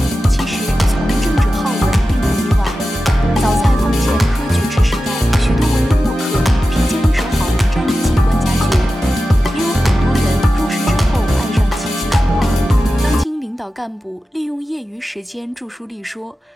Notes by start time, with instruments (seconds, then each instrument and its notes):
Already playing: tine electric piano F3 G#3 D4 G5, analog synth pad G#3 F4 D5 G5
0.11 closed hi-hat, high conga
0.24 analog synth bass F1, muted clean electric guitar stroke, kick, closed hi-hat
0.39 muted clean electric guitar stroke, cross-stick, closed hi-hat, muted conga
0.52 muted clean electric guitar stroke, open hi-hat, high conga
0.67 analog synth bass F1, closed hi-hat
0.81 tine electric piano F3 G#3 D4 G5, kick, clap, closed hi-hat
0.95 low conga
1.09 cross-stick, open hi-hat, high conga
1.24 closed hi-hat
1.37 tine electric piano F3 G#3 D4 G5, clean electric guitar F4 G4 G#4 D5, kick, closed hi-hat
1.53 closed hi-hat, muted conga, high conga
1.66 open hi-hat
1.81 analog synth bass G#1, clean electric guitar F4 G4 G#4 D5, closed hi-hat, low conga
1.94 analog synth bass D1, kick, clap, closed hi-hat, high conga
2.09 muted clean electric guitar stroke, kick, closed hi-hat
2.23 analog synth bass C2, open hi-hat, low conga
2.38 closed hi-hat, high conga
2.51 muted clean electric guitar stroke, kick, closed hi-hat, muted conga
2.66 muted clean electric guitar stroke, cross-stick, clap, closed hi-hat
2.79 clean electric guitar D5, muted clean electric guitar stroke, open hi-hat, high conga
2.94 analog synth bass F1, closed hi-hat, muted conga
3.07 analog synth bass F1, clean electric guitar F5, kick, clap, closed hi-hat
3.22 tine electric piano F3 G#3 D4 A#4, low conga
3.36 tine electric piano F3 G#3 D4 G4, clean electric guitar G#5, cross-stick, open hi-hat, high conga
3.52 closed hi-hat
3.63 analog synth bass A#1, tine electric piano D3 A#3 C4 G#4, analog synth pad C4 A#4 G#5, clean electric guitar G#4 A#4 C5 D5, kick, closed hi-hat
3.79 closed hi-hat, muted conga, high conga
3.93 open hi-hat
4.07 analog synth bass D2, clean electric guitar G#4 A#4 C5 D5, closed hi-hat
4.21 analog synth bass G#1, kick, clap, closed hi-hat, high conga
4.35 muted clean electric guitar stroke, closed hi-hat
4.49 analog synth bass F2, open hi-hat
4.64 closed hi-hat, high conga
4.77 analog synth bass A#1, muted clean electric guitar stroke, kick, closed hi-hat
4.92 muted clean electric guitar stroke, cross-stick, closed hi-hat, muted conga
5.06 muted clean electric guitar stroke, open hi-hat, high conga
5.21 analog synth bass A#1, closed hi-hat
5.34 tine electric piano D3 A#3 C4 G#4, kick, clap, closed hi-hat
5.49 low conga
5.61 cross-stick, open hi-hat, high conga
5.77 closed hi-hat
5.90 tine electric piano F3 C4 D#4 G4, clean electric guitar F4 G4 C5 D#5, analog synth pad F4 D#5 G5, kick, closed hi-hat
6.04 closed hi-hat, muted conga, high conga
6.19 open hi-hat
6.34 analog synth bass D#1, clean electric guitar F4 G4 C5 D#5, closed hi-hat, low conga
6.46 analog synth bass C2, kick, clap, closed hi-hat, high conga
6.62 muted clean electric guitar stroke, kick, closed hi-hat
6.75 analog synth bass A#1, open hi-hat, low conga
6.90 closed hi-hat, high conga
7.04 muted clean electric guitar stroke, kick, closed hi-hat, muted conga
7.18 muted clean electric guitar stroke, cross-stick, clap, closed hi-hat
7.32 analog synth bass D#1, muted clean electric guitar stroke, open hi-hat, high conga
7.47 analog synth bass A#1, closed hi-hat, muted conga
7.60 kick, clap, closed hi-hat
7.75 tine electric piano F3 C4 D#4 F4, low conga
7.88 cross-stick, open hi-hat, high conga
8.04 analog synth bass D#1, closed hi-hat
8.16 analog synth bass F1, tine electric piano F3 G#3 D4 G5, analog synth pad G#3 F4 D5, clean electric guitar F4 G4 G#4 D5, kick, closed hi-hat
8.32 closed hi-hat, muted conga, high conga
8.46 open hi-hat
8.60 analog synth bass G#1, clean electric guitar F4 G4 G#4 D5, closed hi-hat
8.73 analog synth bass D1, kick, clap, closed hi-hat, high conga
8.89 muted clean electric guitar stroke, closed hi-hat
9.02 analog synth bass C2, open hi-hat
9.16 closed hi-hat, high conga
9.30 analog synth bass F1, muted clean electric guitar stroke, kick, closed hi-hat
9.45 muted clean electric guitar stroke, cross-stick, closed hi-hat, muted conga
9.58 muted clean electric guitar stroke, open hi-hat, high conga
9.74 analog synth bass F1, closed hi-hat
9.86 tine electric piano F3 G#3 D4 G5, kick, clap, closed hi-hat
10.01 low conga
10.14 cross-stick, open hi-hat, high conga
10.30 closed hi-hat
10.43 tine electric piano F3 G#3 D4 G5, clean electric guitar F4 G4 G#4 D5, kick, closed hi-hat
10.58 closed hi-hat, muted conga, high conga
10.72 open hi-hat
10.87 analog synth bass G#1, clean electric guitar F4 G4 G#4 D5, closed hi-hat, low conga
11.00 analog synth bass D1, kick, clap, closed hi-hat, high conga
11.15 muted clean electric guitar stroke, kick, closed hi-hat
11.28 analog synth bass C2, open hi-hat, low conga
11.43 closed hi-hat, high conga
11.56 muted clean electric guitar stroke, kick, closed hi-hat, muted conga
11.72 muted clean electric guitar stroke, cross-stick, clap, closed hi-hat
11.84 muted clean electric guitar stroke, open hi-hat, high conga
12.00 analog synth bass F1, closed hi-hat, muted conga
12.13 analog synth bass F1, clean electric guitar G#5, kick, clap, closed hi-hat
12.28 tine electric piano F3 G#3 D4 A#4, low conga
12.41 tine electric piano F3 G#3 D4 G4, clean electric guitar F5, cross-stick, open hi-hat, high conga
12.56 closed hi-hat
12.69 analog synth bass A#1, tine electric piano D3 A#3 C4 G#4, analog synth pad C4 A#4 G#5, clean electric guitar D4 G#4 A#4 C5, kick, closed hi-hat
12.85 closed hi-hat, muted conga, high conga
12.98 open hi-hat
13.13 analog synth bass D2, clean electric guitar D4 G#4 A#4 C5, closed hi-hat